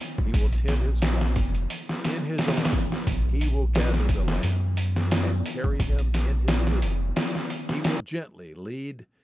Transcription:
0.00 open hi-hat medium
0.18 kick medium
0.34 1.38 A#1 loud
0.34 kick loud
0.34 open hi-hat medium
0.53 closed hi-hat soft
0.68 snare soft
0.68 open hi-hat medium
1.02 snare loud
1.02 open hi-hat medium
1.21 snare soft
1.36 1.67 F1 loud
1.36 kick medium
1.36 open hi-hat medium
1.55 closed hi-hat soft
1.70 open hi-hat medium
1.89 snare soft
2.04 snare medium
2.04 open hi-hat medium
2.38 snare medium
2.38 open hi-hat medium
2.48 snare medium
2.48 open hi-hat medium
2.57 snare medium
2.57 open hi-hat medium
2.65 snare medium
2.65 open hi-hat medium
2.73 kick medium
2.73 open hi-hat medium
2.92 snare soft
3.07 4.11 A#1 loud
3.07 kick loud
3.07 open hi-hat medium
3.41 open hi-hat medium
3.75 snare loud
3.75 open hi-hat medium
3.94 snare soft
4.09 4.40 F1 loud
4.09 kick medium
4.09 open hi-hat medium
4.28 snare medium
4.43 5.43 F#2 loud
4.43 open hi-hat medium
4.77 open hi-hat medium
4.96 snare soft
5.11 snare loud
5.11 open hi-hat medium
5.46 open hi-hat medium
5.64 kick medium
5.80 6.84 A#1 loud
5.80 kick loud
5.80 open hi-hat medium
5.99 closed hi-hat soft
6.14 snare soft
6.14 open hi-hat medium
6.48 snare loud
6.48 open hi-hat medium
6.67 snare soft
6.82 7.12 F1 loud
6.82 open hi-hat medium
7.16 snare loud
7.16 open hi-hat medium
7.35 snare soft
7.50 open hi-hat medium
7.69 snare soft
7.84 snare loud
7.84 open hi-hat medium

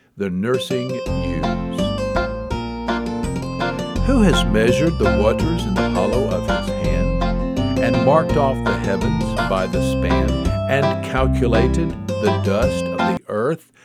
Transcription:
0.54 0.59 C5 medium
0.70 0.89 D5 medium
0.89 1.05 C5 medium
1.06 1.63 F1 medium
1.06 1.76 F2 medium
1.06 1.75 C5 medium
1.42 1.77 F3 medium
1.42 1.77 A3 medium
1.42 1.78 C4 medium
1.42 1.52 C4 medium
1.42 1.78 F4 medium
1.42 1.52 F4 medium
1.78 2.10 G1 medium
1.78 2.14 G2 medium
1.78 1.98 D5 medium
1.98 2.50 C5 medium
2.15 2.46 A1 medium
2.15 2.49 A2 medium
2.15 2.24 C4 medium
2.15 2.24 F4 medium
2.50 3.07 A#1 medium
2.50 3.20 A#2 medium
2.50 3.06 A#4 medium
2.86 3.21 D3 medium
2.86 3.22 A#3 medium
2.86 2.96 A#3 medium
2.86 3.22 D4 medium
2.86 2.97 D4 medium
2.86 3.22 F4 medium
2.86 2.97 F4 medium
3.06 3.24 A4 medium
3.23 3.80 F1 medium
3.23 3.92 F2 loud
3.23 3.34 A#4 medium
3.36 3.42 A#4 medium
3.42 3.78 C5 medium
3.59 3.94 D3 medium
3.59 3.94 A#3 medium
3.59 3.69 A#3 medium
3.59 3.94 D4 medium
3.59 3.69 D4 medium
3.59 3.95 F4 medium
3.59 3.69 F4 medium
3.79 3.95 D5 loud
3.95 4.52 F1 medium
3.95 4.65 F2 medium
3.95 4.67 C5 medium
4.31 4.66 F3 medium
4.31 4.66 A3 medium
4.31 4.66 C4 medium
4.31 4.41 C4 medium
4.31 4.67 F4 medium
4.31 4.41 F4 medium
4.68 5.24 C2 medium
4.68 5.03 G2 medium
4.68 4.86 C5 medium
4.87 5.03 D5 medium
5.03 5.39 A2 medium
5.03 5.13 C4 medium
5.03 5.13 F4 medium
5.03 5.37 C5 medium
5.40 5.97 A#1 medium
5.40 6.09 A#2 medium
5.40 5.58 A#4 medium
5.59 5.75 A4 medium
5.76 5.95 D3 medium
5.76 5.85 A#3 medium
5.76 5.95 A#3 medium
5.76 5.96 D4 medium
5.76 5.85 D4 medium
5.76 5.86 F4 medium
5.76 5.94 F4 medium
5.76 5.95 A#4 medium
5.95 6.12 D4 medium
5.95 6.12 F4 medium
5.95 6.13 C5 medium
6.12 6.43 A1 medium
6.12 6.47 A2 medium
6.12 6.31 D5 medium
6.31 6.47 C5 medium
6.48 6.79 G1 medium
6.48 6.83 G2 medium
6.48 6.57 A#3 medium
6.48 6.57 D4 medium
6.48 6.58 F4 medium
6.48 6.66 D5 medium
6.67 6.83 C5 medium
6.84 7.41 F1 medium
6.84 7.54 F2 medium
6.84 7.53 C5 medium
7.20 7.39 F3 medium
7.20 7.39 A3 medium
7.20 7.39 C4 medium
7.20 7.30 C4 medium
7.20 7.38 F4 medium
7.20 7.30 F4 medium
7.39 7.57 C4 soft
7.39 7.56 F4 medium
7.56 7.88 G1 medium
7.56 8.26 C3 medium
7.56 7.75 D5 medium
7.76 8.31 C5 loud
7.93 8.24 A1 medium
7.93 8.27 F3 medium
7.93 8.28 A3 medium
7.93 8.02 C4 medium
7.93 8.28 C4 medium
7.93 8.02 F4 medium
7.93 8.28 F4 medium
8.29 8.86 A#1 medium
8.29 8.98 A#2 medium
8.29 8.81 A#4 medium
8.65 8.99 D3 medium
8.65 9.00 A#3 medium
8.65 8.74 A#3 medium
8.65 9.00 D4 medium
8.65 8.74 D4 medium
8.65 9.00 F4 medium
8.65 8.74 F4 medium
8.84 9.01 A4 medium
9.01 9.57 F1 medium
9.01 9.36 A2 medium
9.01 9.21 A#4 medium
9.21 9.36 C5 medium
9.36 9.72 A#2 medium
9.36 9.46 A#3 medium
9.36 9.47 D4 medium
9.36 9.47 F4 medium
9.36 9.56 D5 medium
9.56 9.72 C5 medium
9.73 10.30 C2 medium
9.73 10.42 C3 medium
9.73 10.28 C5 medium
10.09 10.44 E3 medium
10.09 10.44 G3 medium
10.09 10.18 C4 medium
10.09 10.44 C4 medium
10.09 10.45 E4 medium
10.09 10.19 E4 medium
10.09 10.19 G4 medium
10.28 10.45 D5 medium
10.45 11.02 G2 medium
10.45 11.15 G2 medium
10.45 12.05 E5 loud
10.81 11.16 E3 medium
10.81 11.16 G3 medium
10.81 11.16 C4 medium
10.81 10.91 C4 medium
10.81 11.17 E4 medium
10.81 10.91 E4 medium
10.81 10.91 G4 medium
11.17 11.74 C2 medium
11.17 11.87 C3 medium
11.53 11.88 E3 medium
11.53 11.88 G3 medium
11.53 11.63 C4 medium
11.53 11.89 C4 medium
11.53 11.89 E4 medium
11.53 11.63 E4 medium
11.53 11.63 G4 medium
11.89 12.46 G2 medium
11.89 12.25 A2 medium
12.08 12.25 C5 medium
12.25 12.61 G2 medium
12.25 12.35 C4 medium
12.25 12.35 E4 medium
12.25 12.35 G4 medium
12.25 12.44 D5 medium
12.45 12.61 C5 medium
12.62 13.17 F2 medium
12.62 13.17 C5 loud
12.98 13.17 F3 medium
12.98 13.17 A3 medium
12.98 13.08 C4 medium
12.98 13.17 C4 medium
12.98 13.07 C4 medium
12.98 13.08 F4 medium
12.98 13.16 F4 medium
12.98 13.08 F4 medium
12.98 13.08 C5 medium
12.98 13.08 A5 medium

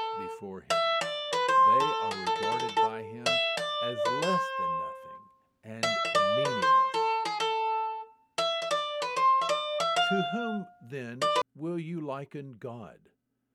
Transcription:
0.00 0.33 A4 medium
0.71 1.01 E5 loud
1.01 1.32 D5 medium
1.33 1.48 B4 medium
1.48 1.80 C5 medium
1.80 2.11 A4 medium
2.11 2.26 G#4 medium
2.27 2.34 A4 medium
2.36 2.41 A4 medium
2.43 2.51 A4 medium
2.52 2.58 A4 soft
2.59 2.67 A4 medium
2.69 2.75 A4 soft
2.77 2.84 A4 medium
3.26 3.56 E5 loud
3.57 4.02 D5 medium
4.05 4.22 B4 medium
4.22 5.14 C5 medium
5.83 6.04 E5 loud
6.05 6.13 E5 medium
6.15 6.44 D5 medium
6.45 6.60 B4 medium
6.62 6.92 C5 medium
6.94 7.23 A4 medium
7.26 7.40 G#4 medium
7.40 8.00 A4 medium
8.38 8.60 E5 medium
8.62 8.69 E5 medium
8.71 8.99 D5 medium
9.02 9.16 B4 medium
9.16 9.39 C5 medium
9.41 9.48 E5 medium
9.49 9.78 D5 medium
9.80 9.94 E5 medium
9.97 10.55 F5 medium
11.22 11.38 D5 medium
11.36 11.42 B4 medium

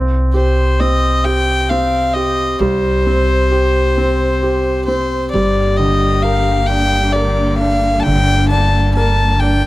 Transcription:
0.00 2.57 C2 medium
0.00 0.79 C4 medium
0.34 1.24 G4 soft
0.34 0.82 C5 medium
0.80 1.69 C4 soft
0.80 1.26 D#5 medium
1.24 2.14 G4 soft
1.24 1.71 G5 medium
1.69 3.05 C4 soft
1.69 2.15 F5 medium
2.14 3.50 G4 soft
2.14 2.60 D#5 medium
2.59 5.29 C2 medium
2.59 5.30 G3 medium
2.59 4.85 C5 medium
3.07 3.96 C4 soft
3.51 4.41 G4 soft
3.98 4.86 C4 soft
4.43 5.31 G4 soft
4.85 5.32 C4 soft
4.85 5.29 C5 medium
5.31 8.02 G1 medium
5.31 9.67 D3 medium
5.31 9.67 G3 medium
5.31 8.03 G3 medium
5.31 9.67 A#3 medium
5.31 8.04 G4 medium
5.31 5.78 D5 medium
5.77 7.57 D3 soft
5.77 6.24 D#5 medium
6.22 7.14 A#4 soft
6.22 6.68 F5 medium
6.67 7.59 D4 soft
6.67 7.14 G5 medium
7.13 8.93 A#4 soft
7.13 7.58 D5 medium
7.58 8.49 D4 soft
7.58 8.01 F5 medium
8.00 8.48 G5 medium
8.00 8.05 A5 medium
8.06 9.67 G1 medium
8.06 9.67 D3 medium
8.49 9.40 D4 medium
8.49 8.92 A5 medium
8.95 9.67 A#4 soft
8.95 9.41 A5 medium
9.39 9.67 D4 soft
9.39 9.67 G5 medium

